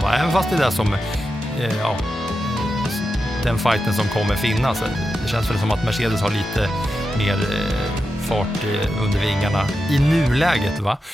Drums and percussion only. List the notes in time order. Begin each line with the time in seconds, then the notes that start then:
0.01 kick, ride
0.30 ride
0.57 snare, ride
0.86 kick, ride
1.01 snare
1.13 kick, ride
1.42 ride
1.70 snare, ride
1.98 kick, ride
2.28 ride
2.57 ride
2.85 snare, ride
3.14 kick, ride
3.43 kick, ride
3.71 ride
3.99 snare, ride
4.28 kick, ride
4.57 kick, ride
4.86 ride
5.14 snare, ride
5.43 kick, ride
5.58 snare
5.70 kick, ride
6.00 ride
6.27 snare, ride
6.55 kick, ride
6.84 kick, ride
6.99 snare
7.13 ride
7.42 snare, ride
7.70 kick, ride
7.85 snare
7.97 kick, ride
8.26 ride
8.55 snare, ride
8.83 kick, ride
9.12 kick, ride
9.41 ride
9.68 snare, ride
9.97 kick, ride
10.13 snare
10.26 kick, ride
10.55 ride